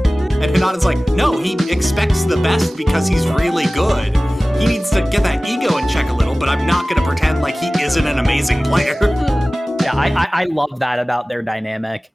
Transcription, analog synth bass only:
0.05 0.25 C#2 loud
0.30 0.62 C#2 loud
0.82 1.02 B1 medium
1.08 1.28 B1 loud
1.72 1.82 C#2 medium
1.84 1.95 C#2 medium
1.98 2.08 D#2 medium
2.10 2.30 E2 loud
2.35 2.67 E2 loud
2.87 3.14 F#2 medium
3.13 3.33 E2 loud
3.77 3.87 D2 medium
3.89 4.00 G1 medium
4.03 4.13 A1 medium
4.15 4.35 B1 loud
4.40 4.72 B1 loud
4.92 5.13 A1 medium
5.18 5.38 A1 loud
5.82 5.92 B1 medium
5.94 6.05 B1 loud
6.08 6.18 C#2 medium
6.20 6.41 D2 loud
6.46 6.77 D2 loud
6.97 7.18 E2 loud
7.23 7.43 D2 loud
7.88 7.97 C2 medium
8.00 8.10 A1 medium
8.13 8.23 B1 medium
8.25 8.46 C#2 loud
8.51 8.82 C#2 loud
9.03 9.23 B1 medium
9.28 9.48 B1 loud
9.93 10.02 C#2 medium
10.05 10.16 C#2 loud
10.18 10.24 D#2 loud

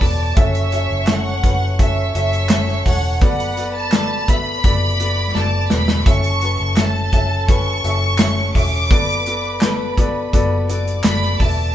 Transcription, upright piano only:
0.00 0.39 B3 medium
0.00 0.37 F#4 medium
0.00 0.37 A4 medium
0.00 0.39 C#5 medium
0.00 0.02 D5 loud
0.00 0.28 D5 medium
0.36 0.63 C#4 medium
0.36 0.63 F#4 medium
0.36 0.63 A4 medium
0.36 0.64 E5 loud
0.72 0.99 C#4 medium
0.72 0.99 F#4 medium
0.72 0.99 A4 medium
0.72 0.99 E5 medium
1.07 1.34 C#4 medium
1.07 1.34 F#4 medium
1.07 1.35 A4 medium
1.07 1.35 E5 medium
1.43 1.70 C#4 medium
1.43 1.70 F#4 medium
1.43 1.70 A4 medium
1.43 1.70 B4 medium
1.79 2.06 C#4 medium
1.79 2.06 F#4 medium
1.79 2.06 A4 medium
1.79 2.06 E5 medium
2.14 2.41 C#4 medium
2.14 2.41 F#4 medium
2.14 2.42 A4 medium
2.14 2.42 E5 medium
2.50 2.77 C#4 medium
2.50 2.77 F#4 medium
2.50 2.77 A4 medium
2.50 2.77 E5 medium
2.85 3.12 C#4 medium
2.85 3.12 F#4 medium
2.85 3.13 A4 medium
2.85 3.13 C#5 medium
3.21 3.48 B3 loud
3.21 3.48 F#4 medium
3.21 3.48 A4 medium
3.21 3.49 D5 loud
3.57 3.83 B3 medium
3.57 3.84 F#4 medium
3.57 3.84 A4 medium
3.57 3.84 D5 medium
3.93 4.19 B3 medium
3.93 4.19 F#4 medium
3.93 4.20 A4 medium
3.93 4.20 D5 medium
4.29 4.55 B3 medium
4.29 4.55 F#4 medium
4.29 4.55 A4 medium
4.29 4.56 E5 medium
4.64 4.90 B3 medium
4.64 4.91 F#4 medium
4.64 4.91 A4 medium
4.64 4.91 D5 medium
5.00 5.26 B3 medium
5.00 5.26 F#4 medium
5.00 5.26 A4 medium
5.00 5.27 D5 medium
5.35 5.61 B3 medium
5.35 5.62 F#4 medium
5.35 5.62 A4 medium
5.35 5.62 D5 medium
5.70 5.97 B3 medium
5.70 5.97 F#4 medium
5.70 5.97 A4 medium
5.70 5.97 B4 medium
6.06 6.32 C#4 loud
6.06 6.33 F#4 medium
6.06 6.33 A4 medium
6.06 6.33 E5 loud
6.41 6.68 C#4 medium
6.41 6.68 F#4 medium
6.41 6.69 A4 medium
6.41 6.69 B4 medium
6.77 7.04 C#4 medium
6.77 7.04 F#4 medium
6.77 7.04 A4 medium
6.77 7.04 E5 medium
7.12 7.39 C#4 medium
7.12 7.39 F#4 medium
7.12 7.40 A4 medium
7.12 7.40 E5 medium
7.48 7.75 C#4 medium
7.48 7.75 F#4 medium
7.48 7.75 A4 medium
7.48 7.75 B4 loud
7.84 8.11 C#4 medium
7.84 8.11 F#4 medium
7.84 8.11 A4 medium
7.84 8.11 E5 medium
8.19 8.46 C#4 medium
8.19 8.46 F#4 medium
8.19 8.46 A4 medium
8.19 8.47 E5 medium
8.55 8.82 C#4 medium
8.55 8.82 F#4 medium
8.55 8.82 A4 medium
8.55 8.82 E5 medium
8.91 9.17 B3 loud
8.91 9.18 F#4 medium
8.91 9.18 A4 medium
8.91 9.18 D5 loud
9.26 9.53 B3 medium
9.26 9.53 F#4 medium
9.26 9.53 A4 medium
9.26 9.54 D5 medium
9.62 9.89 B3 medium
9.62 9.89 F#4 medium
9.62 9.89 A4 medium
9.62 9.89 B4 loud
9.98 10.24 B3 medium
9.98 10.24 F#4 medium
9.98 10.25 A4 medium
9.98 10.25 D5 loud
10.33 10.60 B3 loud
10.33 10.60 F#4 loud
10.33 10.60 A4 loud
10.33 10.60 D5 loud
10.69 10.95 B3 medium
10.69 10.96 F#4 medium
10.69 10.96 A4 medium
10.69 10.96 D5 loud
11.05 11.31 B3 medium
11.05 11.31 F#4 medium
11.05 11.32 A4 medium
11.05 11.32 D5 medium
11.41 11.67 B3 medium
11.41 11.67 F#4 medium
11.41 11.67 A4 medium
11.41 11.68 E5 medium

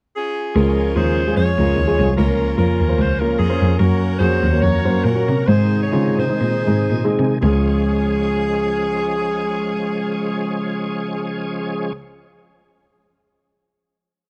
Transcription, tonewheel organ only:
0.55 2.14 F3 medium
0.55 2.14 G#3 soft
0.55 2.14 C#4 medium
0.55 2.14 G#4 medium
2.17 3.76 F3 medium
2.17 3.76 A#3 soft
2.17 3.76 C#4 soft
2.17 3.76 A#4 medium
3.79 5.44 F#3 medium
3.79 5.44 A#3 soft
3.79 5.44 C#4 soft
3.79 5.44 A#4 medium
5.48 7.39 C3 medium
5.48 7.38 D#3 medium
5.48 7.38 G#3 soft
5.48 7.38 G#4 medium
7.42 11.93 F3 medium
7.42 11.93 G#3 medium
7.42 11.93 C#4 medium
7.42 11.93 G#4 medium

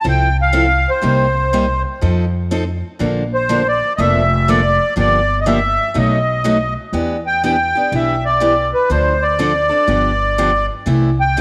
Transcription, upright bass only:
0.05 0.84 C2 medium
1.03 1.82 C2 medium
2.02 2.81 F2 loud
3.00 3.79 A#1 medium
3.98 4.77 F1 medium
4.97 5.76 G1 medium
5.95 6.74 B1 medium
6.93 7.72 E2 medium
7.92 8.71 B1 medium
8.90 9.69 D2 medium
9.88 10.67 G1 medium
10.86 11.41 C2 medium

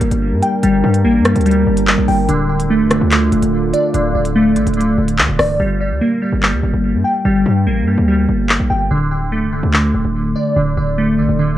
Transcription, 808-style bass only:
0.01 0.11 G1 loud
0.11 0.34 G1 loud
0.32 0.42 G2 loud
0.63 0.83 G1 loud
0.84 1.06 G2 loud
1.05 1.22 A1 loud
1.20 1.35 G2 loud
1.36 1.65 D2 loud
1.67 1.96 G1 loud
1.98 2.08 A#1 loud
2.08 2.28 G1 loud
2.29 2.82 D1 loud
2.80 3.00 C1 loud
3.01 3.31 D2 loud
3.32 3.42 D1 loud
3.43 3.72 D1 loud
3.94 4.14 D1 loud
4.15 4.58 D1 loud
4.56 4.66 A1 loud
4.67 4.96 D1 loud
4.98 5.20 D1 loud
5.18 5.28 D2 loud
5.29 5.39 D1 loud
5.39 5.59 C1 loud
5.60 5.92 G1 loud
5.91 6.01 D2 medium
6.32 6.54 G1 loud
6.53 6.63 D2 loud
6.63 6.73 G1 loud
6.74 6.96 G1 loud
6.94 7.04 G2 medium
7.25 7.45 G1 loud
7.46 7.68 G2 loud
7.67 7.84 A1 loud
7.82 7.97 G2 loud
7.98 8.28 D2 loud
8.29 8.59 G1 loud
8.60 8.70 A#1 loud
8.70 8.90 G1 loud
8.91 9.44 D1 loud
9.43 9.62 C1 loud
9.63 9.93 D2 loud
9.94 10.04 D1 loud
10.05 10.34 D1 loud
10.56 10.76 D1 loud
10.77 11.20 D1 loud
11.18 11.28 A1 loud
11.29 11.57 D1 loud

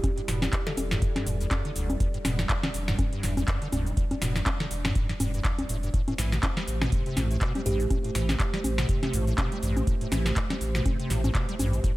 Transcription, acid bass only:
0.04 0.11 E2 medium
0.18 0.21 G2 loud
0.28 0.44 B2 medium
0.42 0.48 E2 loud
0.53 0.57 E2 medium
0.67 0.73 D3 loud
0.91 1.00 F#2 loud
1.02 1.13 G2 medium
1.16 1.28 G2 loud
1.27 1.38 E2 medium
1.40 1.46 E2 loud
1.51 1.63 F#2 loud
1.65 1.71 D3 loud
1.76 1.91 D2 loud
1.90 1.96 E2 medium
2.00 2.08 E2 medium
2.14 2.18 G2 loud
2.25 2.40 B2 medium
2.39 2.45 E2 loud
2.50 2.54 E2 medium
2.63 2.69 D3 loud
2.88 2.97 F#2 loud
2.99 3.10 G2 medium
3.13 3.25 G2 loud
3.23 3.35 E2 medium
3.37 3.43 E2 loud
3.48 3.59 F#2 loud
3.62 3.68 D3 loud
3.72 3.88 D2 loud
3.86 3.92 E2 medium
3.97 4.05 E2 medium
4.11 4.15 G2 loud
4.22 4.37 B2 medium
4.36 4.41 E2 loud
4.46 4.51 E2 medium
4.60 4.66 D3 loud
4.85 4.94 F#2 loud
4.95 5.07 G2 medium
5.09 5.13 G2 loud
5.20 5.32 G2 medium
5.34 5.40 G2 loud
5.45 5.52 E2 medium
5.59 5.64 D2 medium
5.69 5.77 A2 medium
5.83 5.89 G2 medium
5.94 6.01 A2 medium
6.08 6.14 A2 loud
6.18 6.34 E3 medium
6.32 6.38 A2 loud
6.43 6.48 A2 medium
6.57 6.63 G3 loud
6.82 6.90 B2 loud
6.92 7.04 C3 medium
7.06 7.18 C3 loud
7.17 7.28 A2 medium
7.31 7.37 A2 loud
7.41 7.53 B2 loud
7.55 7.61 G3 loud
7.66 7.81 G2 loud
7.80 7.86 A2 medium
7.90 7.98 A2 medium
8.04 8.10 A2 loud
8.15 8.31 E3 medium
8.29 8.35 A2 loud
8.40 8.44 A2 medium
8.54 8.59 G3 loud
8.78 8.87 B2 loud
8.89 9.00 C3 medium
9.03 9.15 C3 loud
9.13 9.25 A2 medium
9.27 9.33 A2 loud
9.38 9.50 B2 loud
9.52 9.58 G3 loud
9.63 9.78 G2 loud
9.77 9.82 A2 medium
9.87 9.95 A2 medium
10.01 10.07 A2 loud
10.12 10.27 E3 medium
10.26 10.32 A2 loud
10.36 10.41 A2 medium
10.50 10.56 G3 loud
10.75 10.84 B2 loud
10.86 10.97 C3 medium
10.99 11.12 C3 loud
11.10 11.22 A2 medium
11.24 11.30 A2 loud
11.35 11.46 B2 loud
11.49 11.55 G3 loud
11.59 11.75 G2 loud
11.73 11.79 A2 medium
11.84 11.92 A2 medium

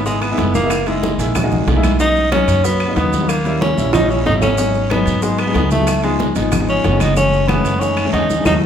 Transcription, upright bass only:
0.00 0.35 G#1 medium
0.38 1.13 F#1 medium
1.18 1.64 A#1 medium
1.67 2.42 B1 medium
2.48 2.93 F#2 medium
2.97 3.72 D#2 medium
3.78 4.23 A#1 medium
4.26 5.01 G#1 medium
5.07 5.52 G#2 medium
5.55 6.30 C#2 medium
6.36 6.81 G#1 medium
6.84 7.60 F#1 medium
7.65 8.10 F#2 medium
8.13 8.44 D#2 medium
8.46 8.58 D#2 medium

